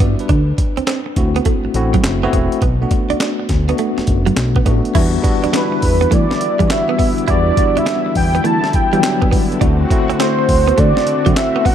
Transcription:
Already playing: G3 B3 D4 E4 F#4 G4 E5
0.00 G1 B3 F#4 D5, kick, closed hi-hat
0.19 D4 B4, closed hi-hat
0.29 D2 D4, kick, closed hi-hat
0.58 muted clean electric guitar stroke, kick, closed hi-hat
0.77 D2 C4, closed hi-hat
0.87 C4, snare, clap, closed hi-hat
1.06 muted clean electric guitar stroke
1.16 D2 A3 C4 E4 F#4, kick, closed hi-hat
1.36 B3, closed hi-hat
1.45 A3, kick, closed hi-hat
1.65 A1, muted clean electric guitar stroke
1.74 A1 A3 C4 E4 F#4, closed hi-hat
1.94 F#3, kick, closed hi-hat
2.03 F#1, muted clean electric guitar stroke, snare, clap, closed hi-hat
2.23 A3 B3 C4 E4 F#4
2.33 E1 B3, kick, closed hi-hat
2.52 closed hi-hat
2.62 B1 B3, kick, closed hi-hat
2.81 A3 B3 D4 F#4
2.91 muted clean electric guitar stroke, kick, closed hi-hat
3.10 D2 D4, closed hi-hat
3.20 D4, snare, clap, closed hi-hat
3.40 muted clean electric guitar stroke
3.49 D2, kick, snare, closed hi-hat
3.68 A3 B3 D4 F#4, closed hi-hat
3.78 A3, closed hi-hat
3.98 F#1, muted clean electric guitar stroke, snare
4.07 F#1, kick, closed hi-hat
4.26 F#3, closed hi-hat
4.36 B1, muted clean electric guitar stroke, snare, clap, closed hi-hat
4.56 B3, kick
4.65 A1 A3 B3 D4 F#4, kick, closed hi-hat
4.85 closed hi-hat
4.94 E2 D3 E3 G3 B3 D4 E4 F#4, kick, closed hi-hat, crash
5.23 G3 B3 D4 F#4, muted clean electric guitar stroke, kick, closed hi-hat
5.44 E2 D4, closed hi-hat
5.53 D4 B4, snare, clap, closed hi-hat
5.72 muted clean electric guitar stroke
5.82 E2, kick, open hi-hat
6.01 B3, closed hi-hat
6.11 E3 A3 D5, kick, closed hi-hat
6.31 muted clean electric guitar stroke, snare
6.41 E3, closed hi-hat
6.59 E3 G3 B3 D4 E4, kick, closed hi-hat
6.67 F#4 E5, muted clean electric guitar stroke, snare, clap, closed hi-hat
6.89 B3
6.99 B3, kick, open hi-hat
7.18 closed hi-hat
7.28 E2 G3 B3 D4 E4 F#4 D5, kick, closed hi-hat
7.57 G3 B3 D4 F#4, muted clean electric guitar stroke, kick, closed hi-hat
7.77 E2 D4 E5, closed hi-hat
7.86 D4, snare, clap, closed hi-hat
8.06 muted clean electric guitar stroke
8.15 E2 G5, kick, open hi-hat
8.35 B3, closed hi-hat
8.44 E3 A3 A5, closed hi-hat
8.64 muted clean electric guitar stroke, snare
8.73 E3 G5, kick, closed hi-hat
8.93 E3 F#3 G3 B3 D4, closed hi-hat
9.02 muted clean electric guitar stroke, snare, clap, closed hi-hat
9.22 B3, kick
9.31 B3, kick, open hi-hat
9.52 closed hi-hat
9.61 D2 A3 C4 D4 E4 F#4, kick, closed hi-hat
9.90 A3 C4 E4 F#4, muted clean electric guitar stroke, kick, closed hi-hat
10.10 D2 C4, closed hi-hat
10.20 C4 C5, snare, clap, closed hi-hat
10.39 muted clean electric guitar stroke
10.49 D2, kick, open hi-hat
10.68 B3, closed hi-hat
10.78 D3 A3 D5, kick, closed hi-hat
10.97 muted clean electric guitar stroke, snare
11.07 D3, closed hi-hat
11.26 D3 F#3 A3 C4 E4 F#4, kick, closed hi-hat
11.36 E5, muted clean electric guitar stroke, snare, clap, closed hi-hat
11.56 B3
11.65 B3 F#5, kick, open hi-hat

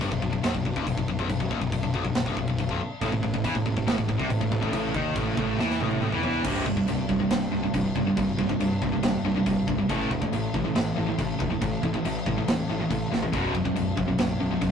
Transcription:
0.01 G1 G2, kick, crash
0.11 B0 B1, kick
0.22 B0 B1, kick
0.32 B0 B1, kick
0.42 B0 B1, snare, crash
0.54 B0 B1, kick
0.65 B0 B1, kick
0.76 D#1 D#2, kick
0.87 B0 B1, kick, crash
0.97 B0 B1, kick
1.08 B0 B1, kick
1.19 B0 B1, kick
1.30 B0 B1, kick, crash
1.40 B0 B1, kick
1.51 D#1 D#2, kick
1.61 B0 B1, kick
1.72 B0 B1, kick, crash
1.83 B0 B1, kick
1.94 B0 B1, kick
2.05 B0 B1, kick
2.14 B0 B1, snare, crash
2.26 C1 C2, kick
2.37 B0 B1, kick
2.48 B0 B1, kick
2.58 B0 B1, kick, crash
2.69 B0 B1, kick
3.01 A1 A2, kick, crash
3.12 A1 A2, kick
3.23 A1 A2, kick
3.34 A1 A2, kick
3.44 E2 E3, kick, crash
3.55 A1 A2, kick
3.66 A1 A2, kick
3.76 A1 A2, kick
3.87 A1 A2, snare, crash
3.98 A1 A2, kick
4.08 A1 A2, kick
4.19 C2 C3, kick
4.30 A1 A2, kick, crash
4.41 A1 A2, kick
4.52 A1 A2, kick
4.62 A1 A2, kick
4.73 A1 A2, kick, crash
4.95 D#2 D#3, kick
5.15 A1 A2, kick, crash
5.37 A1 A2, kick
5.59 E2 E3, snare
5.70 snare
5.80 A1 A2, high tom
5.91 high tom
6.02 A1 A2, mid tom
6.12 E2 E3, mid tom
6.23 E2 E3, floor tom
6.34 floor tom
6.44 C1 C2 G2 C3, kick, crash
6.66 G1 C2 G2, kick
6.77 C2 G2, kick
6.88 C1 C2 G2, crash
7.09 C1 C2 G2, kick
7.20 C2 G2
7.30 C1 C2 G2, snare, crash
7.52 C1 C2 G2
7.63 C2 G2
7.74 C1 C2 G2, kick, crash
7.96 G1 C2 G2, kick
8.07 C2 G2
8.17 C1 C2 G2, kick, crash
8.39 C1 C2 G2, kick
8.49 C2 G2, kick
8.60 C1 C2 G2, crash
8.82 C1 C2 G2, kick
8.92 C2 G2
9.03 E1 C2 G2, snare, crash
9.24 C1 C2 G2
9.36 C2 G2
9.46 C1 C2 G2, kick, crash
9.67 C1 C2 G2, kick
9.78 C2 G2
9.89 A1 A2 E3 A3, kick, crash
10.11 E1 A2 E3, kick
10.21 A2 E3, kick
10.32 A1 A2 E3, crash
10.54 A1 A2 E3, kick
10.64 A2 E3
10.75 A1 A2 E3, snare, crash
10.96 A1 A2 E3
11.06 A2 E3
11.18 A1 A2 E3, kick, crash
11.39 E1 A2 E3, kick
11.50 A2 E3
11.61 A1 A2 E3, kick, crash
11.83 A1 A2 E3, kick
11.94 A2 E3, kick
12.05 A1 A2 E3, crash
12.26 A1 A2 E3, kick
12.37 A2 E3
12.48 D#1 A2 E3, snare, crash
12.69 A1 A2 E3
12.80 A2 E3
12.90 A1 A2 E3, kick, crash
13.11 A1 A2 E3, snare
13.23 A2 E3, floor tom
13.32 B0 B1 F#2 B2, kick, crash
13.55 F#1 B1 F#2, kick
13.65 B1 F#2, kick
13.76 B0 B1 F#2, crash
13.97 B0 B1 F#2, kick
14.08 B1 F#2
14.18 B0 B1 F#2, snare, crash
14.40 B0 B1 F#2
14.51 B1 F#2
14.61 B0 B1 F#2, kick, crash

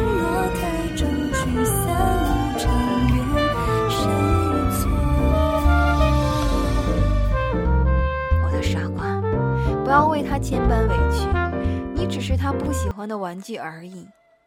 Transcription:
0.00 G1 A#4
0.32 F3 A#3 E4 A#4 C5
0.86 G2
0.98 D#2 G3 C4 F4 A#4 D5
1.32 D2 C5
1.52 A4, muted upright bass stroke
1.64 A#1
1.69 G4
1.89 F4
1.98 G1 A#3 D#4 A4 D5 F5
2.31 A1
2.52 A#3 D#4 A4 D5 F5, muted upright bass stroke
2.64 A#1
2.85 G3 C4 F4 A#4 D5, muted upright bass stroke
2.98 C2
3.19 muted upright bass stroke
3.32 D#2 D5
3.54 A#4
3.65 A#2 A4
3.88 G4
3.98 G2 D3 A3 G4 C5 D#5
4.31 F2
4.51 G3 C4 F4 A#4 D5
4.64 G2
4.98 C2
5.18 G3 C4 F4 A#4 D5
5.31 D#2 D#5
5.52 D#5
5.64 D2 F5
5.85 F5
5.98 C2 D#5
6.21 C5
6.30 A#1
6.51 G3 C4 F4 A#4 D5, muted upright bass stroke
6.65 A1
6.86 F3 A#3 D#4 A4 C5
6.98 G1
7.31 A#1 C5
7.52 F3 A#3 D#4 A4 C5
7.65 C2 A#4
7.85 C5
7.98 D2
8.31 E2
8.51 A#3 D4 F#4 A4 C5
8.65 F#2
8.98 G2 G4
9.22 A4
9.32 C2 G3 C4 F4 A#4 D5
9.37 A#4
9.65 D2 A3 D4 G4 C5 E5
9.88 F4
9.98 G1 G#3 C#4 F#4 B4 D#5
10.18 G3 C4 F4 A#4 D5
10.31 A1
10.52 F3 A#3 E4 G4 A4 C5
10.64 A#1
10.69 A4
10.88 A#4
10.98 D2 G3 C4 F4 A#4 D5
11.19 G4
11.31 E2 F4
11.52 G3 C4 F4 A#4 D5
11.64 F2
11.84 muted upright bass stroke
11.96 G2 G3 C4 F4 A#4 D5
12.30 F2
12.51 G3 C4 F4 A#4 C5
12.64 E2
12.68 C5
12.87 A#4

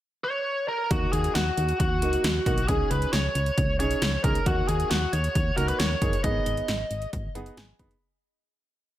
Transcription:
0.24 C#5
0.68 A#4
0.91 D#2 A#3 D#4 F#4, kick, closed hi-hat
1.13 D#2 G#4, closed hi-hat
1.24 closed hi-hat
1.35 D#2 F#4, snare, closed hi-hat
1.57 D#2, closed hi-hat
1.69 closed hi-hat
1.80 D#2 F#4, kick, closed hi-hat
2.02 C#2 A#3 D#4 F#4, closed hi-hat
2.13 closed hi-hat
2.24 D#2, snare, closed hi-hat
2.46 B1 A#3 D#4 F#4, kick, closed hi-hat
2.58 closed hi-hat
2.68 C#2 C#4 D#4 G#4, kick, closed hi-hat
2.90 C#2 B4, closed hi-hat
3.02 closed hi-hat
3.13 C#2 C#5, snare, closed hi-hat
3.35 C#2, closed hi-hat
3.46 closed hi-hat
3.58 C#2, kick, closed hi-hat
3.79 B1 C#4 D#4 G#4 C#5, closed hi-hat
3.91 closed hi-hat
4.02 C#2, snare, closed hi-hat
4.24 C#2 C#4 D#4 G#4 A#4, kick, closed hi-hat
4.35 closed hi-hat
4.46 D#2 A#3 D#4 F#4, kick, closed hi-hat
4.68 D#2 G#4, closed hi-hat
4.80 closed hi-hat
4.91 D#2 F#4, snare, closed hi-hat
5.13 D#2 C#5, closed hi-hat
5.24 closed hi-hat
5.35 D#2, kick, closed hi-hat
5.57 C#2 A#3 D#4 F#4 A#4, closed hi-hat
5.68 B4, closed hi-hat
5.80 D#2 C#5, snare, closed hi-hat
6.02 F#1 A#3 D#4 G#4, kick, closed hi-hat
6.13 closed hi-hat
6.24 G#1 B3 D#4 G#4 D#5, kick, closed hi-hat
6.46 G#1, closed hi-hat
6.57 closed hi-hat
6.68 G#1, snare, closed hi-hat
6.91 G#1, closed hi-hat
7.02 closed hi-hat
7.13 G#1, kick, closed hi-hat
7.35 F#1 B3 D#4 G#4 F#5, closed hi-hat
7.46 closed hi-hat
7.57 G#1 G#5, snare, closed hi-hat
7.79 F#1 B3 D#4 G#4 B5, kick, closed hi-hat
7.91 closed hi-hat

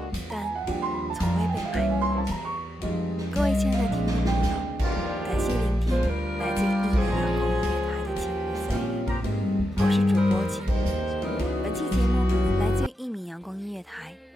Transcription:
Already playing: C#2
0.12 E2, hi-hat pedal, ride
0.30 A#5
0.42 G#5
0.55 F#5
0.66 D#2 F3 G3 D4 G5, ride
0.82 C6
0.93 B5
1.10 A5
1.19 F2 D#3 G3 D4 F4 A#5, hi-hat pedal, ride
1.37 G#5, snare
1.49 G5
1.57 muted upright bass stroke, snare, ride
1.65 F5
1.73 C2 E3 A#3 C#4 E5, ride
1.90 G#5
2.01 C6
2.10 C#3 A#3 C4 E4
2.18 A5
2.27 E2, hi-hat pedal, ride
2.31 A#5
2.45 C#6
2.80 F2 D#3 G3 G#3 C4 D#4 F4, ride
3.18 snare
3.36 C2 D#5, hi-hat pedal, ride
3.72 F5, snare, ride
3.89 A#1 G#3 C4 D4
4.07 snare
4.25 G5, snare
4.42 D2, snare, hi-hat pedal
4.79 D#3 F3 G3 A#3 D4 F4, kick, crash
4.84 D4 G4
4.96 D#2
5.33 G3 A#3 D4 D#4 F4, kick
5.49 A#1, hi-hat pedal, ride
5.86 G#3 F4, snare
5.90 D4 C5
6.03 D2, ride
6.07 G3 D4 F4 A#4
6.39 F4 D5 F5 G5
6.56 C2, hi-hat pedal, ride
6.93 F3 C4 C#4 G#4, kick, crash
7.09 A#1 G#3 A#3 C4 C#4 F4 G#4 C5 C#5 A#5
7.63 C#2, hi-hat pedal, ride
8.04 F3 A#3 C#4 G4
8.16 D#2, ride
8.54 snare
8.69 A#2 G3 A#3 C4 C#4 F4, snare, hi-hat pedal, ride
9.07 G4 A#4 C5 A#5, kick, ride
9.23 G#2 G3 G#3 A#3 C4 D#4, ride
9.40 G2
9.59 D#2
9.77 G2 D#3 A#3 C4 G4 G#4 A#4 C5 G#5, hi-hat pedal, ride
10.15 G3 C4 D#4 A#4, ride
10.31 F2, ride
10.48 D#2
10.59 A#4
10.66 C2 A#3 D#4 G4 C5, kick, crash
10.84 D#2, hi-hat pedal
11.22 E3 G3 G#3 B3 C4 C#4 D#4 A#4, ride
11.39 C#2 E3 B3 D#4 F#4, ride
11.75 muted upright bass stroke, ride
11.91 B1, hi-hat pedal, ride
12.29 E3 G3 A#3 C#4 F#4, ride
12.46 F#1
12.82 F#4 A#4 E5 G5

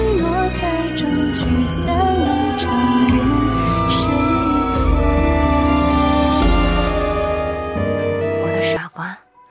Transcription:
1.08 F2 G#4
1.32 C3
1.55 C4 F4
1.78 F4
1.99 G4 G#4
2.21 C5
2.41 G#4
2.62 F4
2.81 C3
3.02 C4
3.23 C3
3.45 C4
3.66 F2 A#4
3.88 C3
4.10 C4
4.32 E4
4.54 A#4
4.76 C5
4.98 E3 A#4 E5
5.22 E4
5.45 C3
5.68 F3 C4 F5
5.91 C3 G3 G5
6.18 C4
6.40 F2 F3 C4 F4 G#4 F5
6.87 D#3 D#5
7.75 G2 D3 A#3 A#4 D5
8.21 E3 E5

